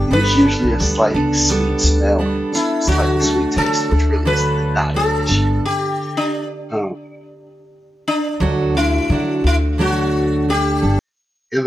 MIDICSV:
0, 0, Header, 1, 4, 480
1, 0, Start_track
1, 0, Key_signature, 2, "major"
1, 0, Tempo, 691244
1, 78, Time_signature, 4, 2, 24, 8
1, 7632, End_track
2, 0, Start_track
2, 0, Title_t, "Sitar"
2, 0, Program_c, 0, 104
2, 0, Note_on_c, 0, 67, 95
2, 92, Note_on_c, 0, 71, 102
2, 101, Note_off_c, 0, 67, 0
2, 1497, Note_off_c, 0, 71, 0
2, 1769, Note_on_c, 0, 64, 84
2, 2002, Note_off_c, 0, 64, 0
2, 2005, Note_on_c, 0, 66, 104
2, 2482, Note_off_c, 0, 66, 0
2, 2485, Note_on_c, 0, 69, 106
2, 2966, Note_on_c, 0, 71, 102
2, 2976, Note_off_c, 0, 69, 0
2, 3414, Note_off_c, 0, 71, 0
2, 3446, Note_on_c, 0, 69, 102
2, 3924, Note_off_c, 0, 69, 0
2, 3926, Note_on_c, 0, 67, 93
2, 4285, Note_on_c, 0, 62, 82
2, 4293, Note_off_c, 0, 67, 0
2, 5574, Note_off_c, 0, 62, 0
2, 5608, Note_on_c, 0, 62, 82
2, 6055, Note_off_c, 0, 62, 0
2, 6088, Note_on_c, 0, 64, 85
2, 6565, Note_off_c, 0, 64, 0
2, 6574, Note_on_c, 0, 64, 89
2, 6636, Note_off_c, 0, 64, 0
2, 6813, Note_on_c, 0, 66, 93
2, 7258, Note_off_c, 0, 66, 0
2, 7291, Note_on_c, 0, 67, 101
2, 7632, Note_off_c, 0, 67, 0
2, 7632, End_track
3, 0, Start_track
3, 0, Title_t, "Steel-string acoustic guitar"
3, 0, Program_c, 1, 25
3, 0, Note_on_c, 1, 50, 80
3, 0, Note_on_c, 1, 59, 47
3, 0, Note_on_c, 1, 62, 48
3, 0, Note_on_c, 1, 69, 51
3, 70, Note_off_c, 1, 59, 0
3, 75, Note_on_c, 1, 55, 75
3, 76, Note_off_c, 1, 62, 0
3, 76, Note_off_c, 1, 69, 0
3, 79, Note_on_c, 1, 59, 72
3, 84, Note_on_c, 1, 62, 84
3, 88, Note_on_c, 1, 69, 93
3, 306, Note_off_c, 1, 69, 0
3, 314, Note_on_c, 1, 69, 57
3, 316, Note_off_c, 1, 55, 0
3, 317, Note_off_c, 1, 62, 0
3, 318, Note_off_c, 1, 59, 0
3, 325, Note_on_c, 1, 62, 55
3, 333, Note_on_c, 1, 59, 47
3, 552, Note_off_c, 1, 59, 0
3, 552, Note_on_c, 1, 55, 67
3, 556, Note_off_c, 1, 69, 0
3, 559, Note_off_c, 1, 62, 0
3, 560, Note_on_c, 1, 59, 65
3, 567, Note_on_c, 1, 62, 72
3, 572, Note_on_c, 1, 69, 66
3, 785, Note_off_c, 1, 69, 0
3, 793, Note_on_c, 1, 69, 64
3, 795, Note_off_c, 1, 55, 0
3, 795, Note_off_c, 1, 62, 0
3, 799, Note_off_c, 1, 59, 0
3, 803, Note_on_c, 1, 62, 55
3, 811, Note_on_c, 1, 59, 47
3, 1031, Note_off_c, 1, 59, 0
3, 1036, Note_off_c, 1, 69, 0
3, 1037, Note_on_c, 1, 55, 85
3, 1038, Note_off_c, 1, 62, 0
3, 1040, Note_on_c, 1, 59, 98
3, 1046, Note_on_c, 1, 62, 93
3, 1052, Note_on_c, 1, 69, 101
3, 1510, Note_off_c, 1, 55, 0
3, 1515, Note_off_c, 1, 59, 0
3, 1518, Note_on_c, 1, 55, 72
3, 1524, Note_on_c, 1, 59, 75
3, 1528, Note_off_c, 1, 62, 0
3, 1531, Note_on_c, 1, 62, 72
3, 1535, Note_off_c, 1, 69, 0
3, 1537, Note_on_c, 1, 69, 78
3, 1552, Note_off_c, 1, 50, 0
3, 1742, Note_off_c, 1, 69, 0
3, 1751, Note_on_c, 1, 69, 50
3, 1753, Note_off_c, 1, 62, 0
3, 1758, Note_off_c, 1, 55, 0
3, 1761, Note_off_c, 1, 59, 0
3, 1761, Note_on_c, 1, 62, 45
3, 1773, Note_on_c, 1, 59, 43
3, 1993, Note_on_c, 1, 50, 72
3, 1994, Note_off_c, 1, 69, 0
3, 1996, Note_off_c, 1, 62, 0
3, 1996, Note_on_c, 1, 54, 87
3, 1997, Note_off_c, 1, 59, 0
3, 2000, Note_on_c, 1, 57, 84
3, 2004, Note_on_c, 1, 62, 85
3, 2006, Note_on_c, 1, 69, 83
3, 2218, Note_off_c, 1, 69, 0
3, 2227, Note_on_c, 1, 69, 59
3, 2229, Note_off_c, 1, 62, 0
3, 2235, Note_off_c, 1, 50, 0
3, 2237, Note_off_c, 1, 54, 0
3, 2237, Note_on_c, 1, 62, 56
3, 2239, Note_off_c, 1, 57, 0
3, 2248, Note_on_c, 1, 57, 52
3, 2470, Note_on_c, 1, 54, 66
3, 2472, Note_off_c, 1, 57, 0
3, 2472, Note_off_c, 1, 69, 0
3, 2478, Note_off_c, 1, 62, 0
3, 2481, Note_on_c, 1, 57, 65
3, 2485, Note_on_c, 1, 62, 72
3, 2490, Note_on_c, 1, 69, 75
3, 2705, Note_off_c, 1, 69, 0
3, 2713, Note_on_c, 1, 69, 45
3, 2714, Note_off_c, 1, 54, 0
3, 2716, Note_off_c, 1, 62, 0
3, 2719, Note_off_c, 1, 57, 0
3, 2724, Note_on_c, 1, 62, 47
3, 2735, Note_on_c, 1, 57, 44
3, 2953, Note_off_c, 1, 57, 0
3, 2953, Note_on_c, 1, 50, 84
3, 2954, Note_off_c, 1, 62, 0
3, 2955, Note_on_c, 1, 54, 72
3, 2956, Note_off_c, 1, 69, 0
3, 2962, Note_on_c, 1, 57, 85
3, 2963, Note_on_c, 1, 62, 78
3, 2965, Note_on_c, 1, 69, 99
3, 3423, Note_off_c, 1, 54, 0
3, 3431, Note_on_c, 1, 54, 60
3, 3434, Note_off_c, 1, 57, 0
3, 3437, Note_on_c, 1, 57, 62
3, 3442, Note_off_c, 1, 62, 0
3, 3445, Note_on_c, 1, 62, 71
3, 3449, Note_off_c, 1, 69, 0
3, 3451, Note_on_c, 1, 69, 64
3, 3658, Note_off_c, 1, 69, 0
3, 3667, Note_off_c, 1, 62, 0
3, 3667, Note_on_c, 1, 69, 49
3, 3675, Note_off_c, 1, 54, 0
3, 3675, Note_on_c, 1, 62, 45
3, 3678, Note_off_c, 1, 57, 0
3, 3684, Note_on_c, 1, 59, 47
3, 3912, Note_off_c, 1, 69, 0
3, 3917, Note_off_c, 1, 62, 0
3, 3921, Note_off_c, 1, 59, 0
3, 4268, Note_off_c, 1, 50, 0
3, 5833, Note_on_c, 1, 50, 78
3, 5841, Note_on_c, 1, 54, 84
3, 5843, Note_on_c, 1, 57, 84
3, 5846, Note_on_c, 1, 62, 79
3, 5851, Note_on_c, 1, 66, 89
3, 6066, Note_off_c, 1, 66, 0
3, 6074, Note_on_c, 1, 66, 60
3, 6075, Note_off_c, 1, 50, 0
3, 6079, Note_off_c, 1, 54, 0
3, 6079, Note_off_c, 1, 62, 0
3, 6080, Note_off_c, 1, 57, 0
3, 6087, Note_on_c, 1, 62, 55
3, 6096, Note_on_c, 1, 57, 48
3, 6316, Note_off_c, 1, 66, 0
3, 6317, Note_off_c, 1, 57, 0
3, 6318, Note_on_c, 1, 54, 66
3, 6323, Note_off_c, 1, 62, 0
3, 6325, Note_on_c, 1, 57, 65
3, 6331, Note_on_c, 1, 62, 78
3, 6338, Note_on_c, 1, 66, 70
3, 6546, Note_off_c, 1, 66, 0
3, 6555, Note_on_c, 1, 66, 49
3, 6558, Note_off_c, 1, 54, 0
3, 6558, Note_off_c, 1, 62, 0
3, 6562, Note_off_c, 1, 57, 0
3, 6566, Note_on_c, 1, 62, 47
3, 6575, Note_on_c, 1, 57, 39
3, 6791, Note_off_c, 1, 57, 0
3, 6792, Note_on_c, 1, 50, 75
3, 6796, Note_off_c, 1, 66, 0
3, 6798, Note_off_c, 1, 62, 0
3, 6798, Note_on_c, 1, 54, 90
3, 6800, Note_on_c, 1, 57, 83
3, 6806, Note_on_c, 1, 62, 90
3, 6808, Note_on_c, 1, 66, 92
3, 7277, Note_off_c, 1, 57, 0
3, 7278, Note_off_c, 1, 54, 0
3, 7280, Note_on_c, 1, 57, 61
3, 7283, Note_off_c, 1, 66, 0
3, 7284, Note_off_c, 1, 62, 0
3, 7287, Note_on_c, 1, 62, 66
3, 7512, Note_on_c, 1, 69, 51
3, 7515, Note_off_c, 1, 62, 0
3, 7519, Note_off_c, 1, 57, 0
3, 7523, Note_on_c, 1, 62, 44
3, 7532, Note_on_c, 1, 59, 43
3, 7632, Note_off_c, 1, 50, 0
3, 7632, Note_off_c, 1, 59, 0
3, 7632, Note_off_c, 1, 62, 0
3, 7632, Note_off_c, 1, 69, 0
3, 7632, End_track
4, 0, Start_track
4, 0, Title_t, "Upright bass"
4, 0, Program_c, 2, 32
4, 74, Note_on_c, 2, 31, 94
4, 371, Note_off_c, 2, 31, 0
4, 437, Note_on_c, 2, 35, 82
4, 536, Note_off_c, 2, 35, 0
4, 556, Note_on_c, 2, 38, 95
4, 753, Note_off_c, 2, 38, 0
4, 794, Note_on_c, 2, 37, 88
4, 1189, Note_off_c, 2, 37, 0
4, 1273, Note_on_c, 2, 38, 85
4, 1669, Note_off_c, 2, 38, 0
4, 1995, Note_on_c, 2, 38, 109
4, 2390, Note_off_c, 2, 38, 0
4, 2475, Note_on_c, 2, 50, 100
4, 2673, Note_off_c, 2, 50, 0
4, 2718, Note_on_c, 2, 38, 96
4, 3650, Note_off_c, 2, 38, 0
4, 3674, Note_on_c, 2, 31, 94
4, 3872, Note_off_c, 2, 31, 0
4, 5835, Note_on_c, 2, 38, 107
4, 6230, Note_off_c, 2, 38, 0
4, 6316, Note_on_c, 2, 50, 102
4, 6514, Note_off_c, 2, 50, 0
4, 6554, Note_on_c, 2, 38, 94
4, 7488, Note_off_c, 2, 38, 0
4, 7518, Note_on_c, 2, 31, 86
4, 7632, Note_off_c, 2, 31, 0
4, 7632, End_track
0, 0, End_of_file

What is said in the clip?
These usually a slightly sweet smell and slightly sweet taste, which really is not an issue. Um, and